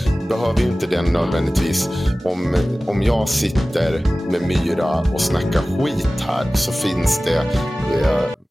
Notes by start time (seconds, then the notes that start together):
0.05 F#1 F#3 C#4 E4 A4 G#5, kick, closed hi-hat
0.20 closed hi-hat
0.31 open hi-hat
0.45 F#1, closed hi-hat
0.57 F#2, kick, snare, clap, high conga
0.68 F#3 C#4 E4 A4, closed hi-hat
0.81 open hi-hat, muted conga
0.95 E2, closed hi-hat
1.05 A1, kick, closed hi-hat, muted conga
1.19 F#3 C#4 E4 G#4, closed hi-hat
1.26 A4
1.31 C#2, open hi-hat, muted conga
1.46 closed hi-hat
1.56 muted fingered electric bass stroke, kick, snare, clap, high conga
1.70 F#2, closed hi-hat
1.80 F#3 C#4 E4 A4, open hi-hat, high conga
1.95 F#1, closed hi-hat
2.06 B1 A3 B3 D4, kick, closed hi-hat
2.20 closed hi-hat
2.30 open hi-hat
2.43 D2 B2 A3 D4 C#5, closed hi-hat
2.56 B2, kick, snare, clap, high conga
2.70 closed hi-hat
2.81 open hi-hat, muted conga
2.94 B1 B2 A3 D4 G#4, closed hi-hat
3.04 D2, kick, closed hi-hat, muted conga
3.21 closed hi-hat
3.31 D2, open hi-hat, muted conga
3.44 closed hi-hat
3.55 B2 A3 D4 C#5, kick, snare, clap, high conga
3.70 closed hi-hat
3.80 B1, open hi-hat, high conga
3.94 E1, closed hi-hat
4.04 F#1 F#3 A3 C#4 E4 A4 G#5, kick, closed hi-hat
4.19 closed hi-hat
4.30 open hi-hat
4.44 F#1, closed hi-hat
4.55 F#2, kick, snare, clap, high conga
4.68 F#3 C#4 E4 A4, closed hi-hat
4.81 open hi-hat, muted conga
4.94 E2, closed hi-hat
5.04 kick, closed hi-hat, muted conga
5.18 A1 F#3 C#4 E4 F#4, closed hi-hat
5.26 C#2 G#4
5.30 open hi-hat, muted conga, low conga
5.44 A1, closed hi-hat
5.54 kick, snare, clap, high conga
5.68 F#2, closed hi-hat
5.78 F#3 C#4 E4 A4, open hi-hat, high conga
5.94 A1, closed hi-hat
6.03 B1 B2 D3 A3 B3 D4 C#5 D5, kick, crash
6.18 closed hi-hat
6.28 B2 A3 D4 D5, open hi-hat
6.42 B1, closed hi-hat
6.54 B2, kick, snare, clap, high conga
6.67 B2 A3 D4 D5, closed hi-hat
6.79 F#4, open hi-hat, muted conga
6.93 B1, closed hi-hat
7.03 A4, kick, closed hi-hat, low conga
7.20 closed hi-hat
7.28 B1 B4, open hi-hat, muted conga
7.43 closed hi-hat
7.54 B2 F#4, kick, snare, clap, high conga
7.68 closed hi-hat
7.78 B1, open hi-hat, high conga
7.82 A4
7.93 A1, closed hi-hat
8.00 B1 A#4, kick, closed hi-hat
8.07 B4
8.16 B2 A3 D4 D5, closed hi-hat
8.29 open hi-hat